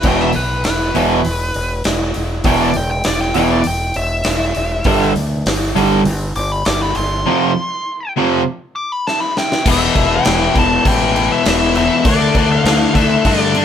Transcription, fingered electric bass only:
0.04 0.31 E1 medium
0.36 0.62 B1 medium
0.65 0.92 E1 medium
0.95 1.22 E1 loud
1.25 1.52 E1 medium
1.55 1.82 E1 medium
1.85 2.12 E1 loud
2.16 2.42 E1 medium
2.44 2.71 E1 medium
2.76 3.03 E1 medium
3.06 3.32 E1 medium
3.36 3.62 E1 loud
3.66 3.93 E1 medium
3.95 4.22 E1 medium
4.27 4.53 E1 loud
4.56 4.83 E1 medium
4.85 5.12 G1 medium
5.15 5.42 D2 medium
5.46 5.73 G1 medium
5.76 6.03 G1 medium
6.06 6.33 G1 loud
6.36 6.63 G1 medium
6.66 6.93 G1 loud
6.97 7.23 G1 medium
9.66 9.87 E1 medium
9.96 10.17 E1 medium
10.27 10.47 E1 medium
10.56 10.77 E1 medium
10.85 11.27 A1 loud
11.46 11.88 E1 loud
12.05 12.26 D2 medium
12.35 12.56 D2 loud
12.65 12.86 D2 loud
12.95 13.16 D2 loud
13.25 13.65 G2 loud

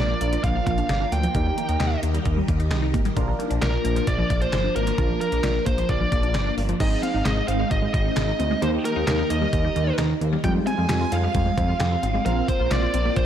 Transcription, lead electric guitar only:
0.00 0.44 D5 medium
0.44 0.66 F5 medium
0.67 1.13 F5 loud
1.12 1.99 G5 loud
3.62 4.09 A#4 medium
4.08 4.39 D5 loud
4.42 4.73 C5 loud
4.76 5.20 A#4 medium
5.21 5.66 A#4 loud
5.66 5.90 C5 medium
5.89 6.53 D5 medium
6.81 7.03 D#5 loud
7.03 7.25 F5 loud
7.25 7.48 D#5 loud
7.48 7.71 F5 loud
7.71 7.93 D#5 loud
7.94 8.64 D#5 loud
8.62 8.68 C5 medium
8.85 9.06 A#4 medium
9.07 9.29 A#4 medium
9.30 9.94 D#5 medium
10.44 10.50 G5 loud
10.67 11.14 G#5 loud
11.12 12.25 F5 loud
12.26 12.47 F5 loud
12.48 12.72 C5 medium
12.71 13.18 D5 medium
13.16 13.25 C5 medium

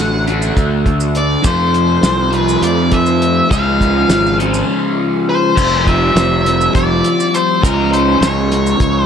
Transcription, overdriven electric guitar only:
0.00 0.25 D3 medium
0.00 0.27 A3 loud
0.00 0.26 D4 medium
0.00 0.26 F#4 medium
0.27 1.43 D3 medium
0.27 1.43 A3 medium
0.27 1.43 D4 medium
0.27 1.44 F#4 medium
1.42 2.30 F2 medium
1.42 2.31 C3 medium
1.42 2.31 F3 loud
1.42 2.30 A3 medium
1.42 2.30 C4 loud
1.42 2.30 F4 medium
2.31 3.49 F2 medium
2.31 3.49 C3 medium
2.31 3.50 F3 medium
2.31 3.48 A3 medium
2.31 3.48 C4 medium
2.31 3.51 F4 medium
3.49 4.36 C#3 medium
3.49 4.37 F3 medium
3.49 4.38 G#3 loud
3.49 4.37 C#4 medium
3.49 4.38 F4 medium
4.38 5.54 C#3 medium
4.38 5.54 F3 medium
4.38 5.55 G#3 medium
4.38 5.55 C#4 medium
4.38 5.56 F4 medium
5.56 7.62 F3 medium
5.56 7.61 G3 medium
5.56 7.61 C4 loud
5.56 7.62 G4 loud
7.61 9.06 C#3 loud
7.61 9.06 F3 medium
7.61 9.06 G#3 medium
7.61 9.06 C#4 loud
7.61 9.06 F4 loud

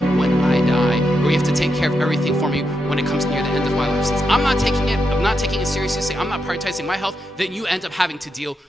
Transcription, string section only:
0.00 2.28 D3 medium
0.00 2.30 F#3 medium
0.00 2.30 B3 medium
0.00 2.30 F#4 medium
0.00 2.30 B4 medium
2.30 6.16 D3 medium
2.45 6.32 G3 medium
2.59 6.46 B3 medium
2.77 6.63 G4 medium
2.91 6.77 B4 medium

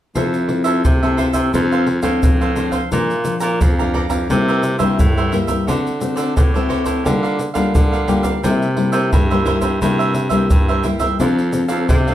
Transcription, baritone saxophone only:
0.16 0.60 F2 medium
0.65 0.80 F2 medium
0.85 1.29 C3 medium
1.34 1.50 C3 medium
1.54 1.98 F2 loud
2.03 2.19 A2 medium
2.23 2.81 A2 medium
2.92 3.36 A#2 medium
3.41 3.57 A#2 medium
3.61 4.05 F2 medium
4.10 4.26 F2 medium
4.30 4.74 C3 loud
4.79 4.94 G2 medium
4.99 5.35 A2 medium
5.68 6.12 D3 medium
6.16 6.32 D3 medium
6.37 6.81 A2 medium
6.85 7.01 A2 medium
7.06 7.50 D3 loud
7.55 7.70 D3 medium
7.75 8.33 D3 medium
8.43 8.88 C3 medium
8.93 9.08 C3 medium
9.13 9.57 G2 medium
9.61 9.77 G2 medium
9.81 10.26 G2 medium
10.30 10.46 G2 medium
10.50 10.86 G2 medium
11.20 11.64 F2 medium
11.69 11.85 F2 medium
11.89 12.14 C3 medium

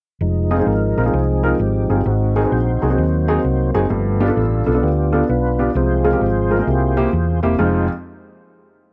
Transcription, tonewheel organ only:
0.21 2.02 F3 soft
0.21 2.02 G#3 soft
0.21 0.67 D#4 medium
0.51 0.57 D#5 medium
0.57 0.59 B4 medium
0.57 0.67 C5 medium
0.67 1.13 D#4 medium
0.67 1.15 A#4 medium
1.13 1.60 C4 medium
1.13 1.60 D#4 medium
1.13 1.61 G#4 medium
1.61 2.03 C4 medium
1.61 2.03 D#4 medium
1.61 2.08 G4 medium
2.06 2.82 C4 medium
2.06 2.51 D#4 medium
2.06 2.34 F#4 medium
2.36 2.47 A#4 medium
2.47 2.52 B4 medium
2.52 3.71 D#4 medium
2.52 3.71 F#4 medium
2.52 3.71 C5 medium
2.82 3.86 F#3 soft
2.82 3.87 A#3 soft
2.82 3.87 C4 medium
3.89 4.24 F3 soft
3.89 4.25 A3 soft
3.89 4.25 B3 medium
4.21 4.29 D5 medium
4.29 4.37 B4 medium
4.37 4.82 D4 medium
4.37 5.25 F4 medium
4.37 4.84 A4 medium
4.82 5.71 B3 medium
4.82 5.29 D4 medium
4.82 5.25 G4 medium
5.30 5.72 D4 medium
5.30 5.72 F4 medium
5.30 5.72 B4 medium
5.75 6.63 F3 medium
5.75 6.64 G#3 soft
5.75 6.64 C4 medium
5.75 6.21 F4 medium
5.75 6.21 G#4 medium
5.75 6.04 C5 medium
6.06 6.22 A#4 medium
6.23 7.40 F4 soft
6.23 7.40 G#4 medium
6.23 7.40 C5 medium
6.67 7.03 A#3 medium
6.67 7.02 E4 soft
6.67 7.02 G4 soft
7.59 7.88 G#3 medium
7.59 7.88 D#4 medium
7.59 7.88 F4 medium
7.59 7.88 C5 medium

